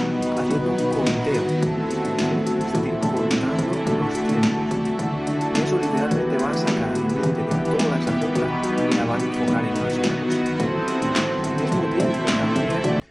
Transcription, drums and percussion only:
0.22 closed hi-hat medium
0.37 closed hi-hat soft
0.51 kick medium
0.51 closed hi-hat medium
0.78 closed hi-hat medium
0.92 closed hi-hat soft
1.06 snare loud
1.06 closed hi-hat medium
1.34 closed hi-hat medium
1.49 closed hi-hat medium
1.63 kick loud
1.63 closed hi-hat medium
1.91 closed hi-hat medium
2.05 closed hi-hat medium
2.19 snare loud
2.19 closed hi-hat medium
2.47 closed hi-hat medium
2.61 closed hi-hat soft
2.75 kick medium
2.75 closed hi-hat medium
3.03 kick medium
3.03 closed hi-hat medium
3.17 closed hi-hat soft
3.31 snare loud
3.31 closed hi-hat medium
3.59 kick medium
3.59 closed hi-hat medium
3.73 closed hi-hat medium
3.87 kick loud
3.87 closed hi-hat medium
4.15 closed hi-hat medium
4.29 closed hi-hat medium
4.43 snare loud
4.43 closed hi-hat medium
4.71 kick loud
4.71 closed hi-hat medium
4.85 closed hi-hat soft
4.99 kick medium
4.99 closed hi-hat medium
5.27 closed hi-hat medium
5.41 closed hi-hat soft
5.55 snare loud
5.55 closed hi-hat medium
5.83 closed hi-hat medium
5.97 closed hi-hat medium
6.11 kick loud
6.11 closed hi-hat medium
6.39 closed hi-hat medium
6.53 closed hi-hat medium
6.67 snare loud
6.67 closed hi-hat medium
6.95 closed hi-hat medium
7.10 closed hi-hat medium
7.23 kick medium
7.23 closed hi-hat medium
7.51 kick medium
7.51 closed hi-hat medium
7.65 closed hi-hat soft
7.79 snare loud
7.79 closed hi-hat medium
8.07 kick medium
8.07 closed hi-hat medium
8.22 closed hi-hat medium
8.35 kick loud
8.35 closed hi-hat medium
8.63 closed hi-hat medium
8.78 closed hi-hat medium
8.91 snare loud
8.91 closed hi-hat medium
9.20 closed hi-hat medium
9.34 closed hi-hat soft
9.48 kick medium
9.48 closed hi-hat medium
9.76 closed hi-hat medium
9.90 closed hi-hat soft
10.04 snare loud
10.04 closed hi-hat medium
10.32 closed hi-hat medium
10.46 closed hi-hat medium
10.60 kick loud
10.60 closed hi-hat medium
10.88 closed hi-hat medium
11.02 closed hi-hat medium
11.16 snare loud
11.16 clap loud
11.16 closed hi-hat medium
11.44 closed hi-hat medium
11.58 closed hi-hat soft
11.72 kick medium
11.72 closed hi-hat medium
12.00 kick medium
12.00 closed hi-hat medium
12.14 closed hi-hat soft
12.28 snare loud
12.28 clap medium
12.28 closed hi-hat medium
12.56 kick medium
12.56 closed hi-hat medium
12.70 closed hi-hat medium
12.84 kick loud
12.84 closed hi-hat medium

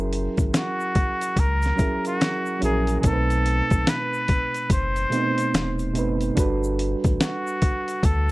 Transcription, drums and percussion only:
0.13 closed hi-hat medium
0.37 kick medium
0.37 closed hi-hat soft
0.37 shaker medium
0.54 snare loud
0.54 closed hi-hat medium
0.54 shaker medium
0.80 shaker soft
0.95 kick medium
0.95 closed hi-hat medium
1.21 closed hi-hat soft
1.21 shaker medium
1.37 kick medium
1.37 closed hi-hat medium
1.37 shaker medium
1.62 snare soft
1.62 closed hi-hat soft
1.62 shaker soft
1.79 kick loud
1.79 closed hi-hat medium
1.79 shaker soft
2.05 closed hi-hat soft
2.05 shaker soft
2.21 snare medium
2.21 closed hi-hat medium
2.21 shaker medium
2.46 shaker soft
2.62 closed hi-hat medium
2.62 shaker soft
2.87 closed hi-hat soft
2.87 shaker soft
3.03 kick loud
3.03 closed hi-hat medium
3.03 shaker medium
3.30 closed hi-hat soft
3.30 shaker medium
3.46 closed hi-hat medium
3.70 kick medium
3.70 closed hi-hat soft
3.70 shaker medium
3.87 snare loud
3.87 closed hi-hat medium
3.87 shaker medium
4.14 shaker soft
4.28 kick medium
4.28 closed hi-hat medium
4.54 closed hi-hat soft
4.54 shaker soft
4.70 kick medium
4.70 closed hi-hat medium
4.70 shaker medium
4.96 closed hi-hat soft
4.96 shaker soft
5.12 closed hi-hat medium
5.12 shaker soft
5.38 closed hi-hat soft
5.38 shaker soft
5.54 snare loud
5.54 closed hi-hat medium
5.54 shaker medium
5.79 closed hi-hat soft
5.79 shaker soft
5.95 closed hi-hat medium
5.95 shaker soft
6.21 closed hi-hat soft
6.21 shaker soft
6.37 kick loud
6.37 closed hi-hat medium
6.37 shaker medium
6.64 shaker medium
6.79 closed hi-hat medium
7.04 kick medium
7.04 closed hi-hat soft
7.04 shaker medium
7.20 snare loud
7.20 closed hi-hat medium
7.20 shaker medium
7.47 shaker soft
7.62 kick medium
7.62 closed hi-hat medium
7.88 closed hi-hat soft
7.88 shaker medium
8.03 kick medium
8.03 closed hi-hat medium
8.03 shaker medium

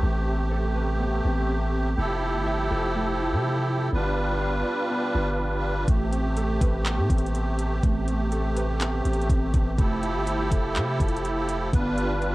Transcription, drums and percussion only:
5.88 kick loud
5.88 closed hi-hat medium
6.13 closed hi-hat medium
6.37 closed hi-hat medium
6.61 kick medium
6.61 closed hi-hat medium
6.86 clap loud
6.86 closed hi-hat medium
7.10 kick medium
7.10 closed hi-hat medium
7.18 closed hi-hat medium
7.26 closed hi-hat soft
7.35 closed hi-hat medium
7.59 closed hi-hat medium
7.83 kick loud
7.83 closed hi-hat medium
8.08 closed hi-hat medium
8.32 closed hi-hat medium
8.56 closed hi-hat medium
8.81 clap loud
8.81 closed hi-hat medium
9.05 closed hi-hat medium
9.13 closed hi-hat medium
9.21 closed hi-hat soft
9.29 kick medium
9.29 closed hi-hat medium
9.54 kick loud
9.54 closed hi-hat medium
9.78 kick loud
9.78 closed hi-hat medium
10.03 closed hi-hat medium
10.27 closed hi-hat medium
10.52 kick medium
10.52 closed hi-hat medium
10.76 clap loud
10.76 closed hi-hat medium
11.00 kick medium
11.00 closed hi-hat medium
11.08 closed hi-hat medium
11.17 closed hi-hat soft
11.25 closed hi-hat medium
11.49 closed hi-hat medium
11.73 kick loud
11.73 closed hi-hat medium
11.98 closed hi-hat medium
12.22 closed hi-hat medium

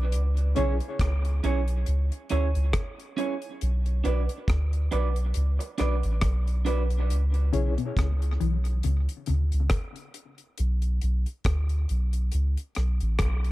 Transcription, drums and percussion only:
0.12 closed hi-hat medium
0.37 closed hi-hat soft
0.56 closed hi-hat medium
0.80 closed hi-hat soft
0.99 kick loud
0.99 cross-stick loud
0.99 closed hi-hat medium
1.25 closed hi-hat medium
1.44 closed hi-hat medium
1.68 closed hi-hat medium
1.86 closed hi-hat medium
2.12 closed hi-hat medium
2.29 closed hi-hat medium
2.55 closed hi-hat medium
2.73 kick loud
2.73 cross-stick loud
2.73 closed hi-hat medium
3.00 closed hi-hat soft
3.18 closed hi-hat medium
3.42 closed hi-hat soft
3.61 closed hi-hat medium
3.86 closed hi-hat soft
4.05 closed hi-hat medium
4.29 closed hi-hat medium
4.48 kick loud
4.48 cross-stick loud
4.48 closed hi-hat medium
4.73 closed hi-hat medium
4.92 closed hi-hat medium
5.16 closed hi-hat medium
5.34 closed hi-hat medium
5.60 closed hi-hat medium
5.78 cross-stick medium
5.78 closed hi-hat medium
6.03 closed hi-hat medium
6.21 kick loud
6.21 cross-stick loud
6.21 closed hi-hat medium
6.47 closed hi-hat soft
6.66 closed hi-hat medium
6.90 closed hi-hat medium
7.10 closed hi-hat medium
7.34 closed hi-hat soft
7.53 closed hi-hat medium
7.78 closed hi-hat medium
7.97 kick loud
7.97 cross-stick loud
7.97 closed hi-hat medium
8.22 closed hi-hat medium
8.41 closed hi-hat medium
8.65 closed hi-hat medium
8.83 closed hi-hat loud
9.09 closed hi-hat medium
9.26 closed hi-hat medium
9.52 closed hi-hat medium
9.70 kick loud
9.70 cross-stick loud
9.70 closed hi-hat medium
9.96 closed hi-hat soft
10.14 closed hi-hat medium
10.38 closed hi-hat medium
10.58 closed hi-hat medium
10.82 closed hi-hat soft
11.02 closed hi-hat medium
11.26 closed hi-hat medium
11.44 kick loud
11.44 cross-stick loud
11.44 closed hi-hat medium
11.69 closed hi-hat medium
11.89 closed hi-hat medium
12.13 closed hi-hat medium
12.32 closed hi-hat medium
12.57 closed hi-hat medium
12.75 cross-stick medium
12.75 closed hi-hat medium
13.00 closed hi-hat medium
13.19 kick loud
13.19 cross-stick loud
13.19 closed hi-hat medium
13.44 closed hi-hat soft

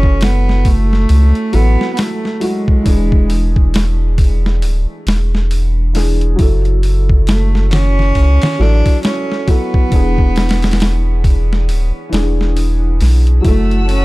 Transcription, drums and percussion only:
0.03 kick medium
0.21 snare loud
0.21 open hi-hat medium
0.49 snare soft
0.65 kick medium
0.65 open hi-hat medium
0.93 snare soft
1.09 open hi-hat medium
1.35 closed hi-hat soft
1.53 open hi-hat medium
1.81 snare soft
1.97 snare loud
1.97 open hi-hat medium
2.25 snare soft
2.41 open hi-hat medium
2.68 kick medium
2.86 kick medium
2.86 open hi-hat medium
3.12 kick medium
3.30 open hi-hat medium
3.56 kick medium
3.74 snare loud
3.74 open hi-hat medium
4.18 kick medium
4.18 open hi-hat medium
4.46 snare soft
4.62 open hi-hat medium
5.07 snare loud
5.07 open hi-hat medium
5.35 snare soft
5.51 open hi-hat medium
5.95 snare soft
5.95 open hi-hat medium
6.21 closed hi-hat soft
6.39 kick loud
6.39 open hi-hat medium
6.65 closed hi-hat soft
6.83 open hi-hat medium
7.09 kick medium
7.27 snare loud
7.27 open hi-hat medium
7.55 snare soft
7.71 snare medium
7.71 open hi-hat medium
7.99 snare soft
8.15 kick medium
8.15 open hi-hat medium
8.42 snare medium
8.42 open hi-hat medium
8.61 snare soft
8.86 kick medium
8.86 open hi-hat medium
9.03 snare loud
9.03 open hi-hat medium
9.32 snare soft
9.48 kick medium
9.48 open hi-hat medium
9.74 kick medium
9.92 kick medium
9.92 open hi-hat medium
10.18 kick medium
10.36 snare medium
10.36 open hi-hat medium
10.49 snare medium
10.49 open hi-hat medium
10.62 snare medium
10.62 open hi-hat medium
10.71 snare medium
10.71 open hi-hat medium
10.80 snare loud
10.80 open hi-hat medium
11.24 kick medium
11.24 open hi-hat medium
11.53 snare soft
11.69 open hi-hat medium
12.13 snare loud
12.13 open hi-hat medium
12.41 snare soft
12.57 open hi-hat medium
13.01 snare soft
13.01 open hi-hat medium
13.27 closed hi-hat soft
13.45 kick loud
13.45 open hi-hat medium
13.71 closed hi-hat soft
13.89 open hi-hat medium

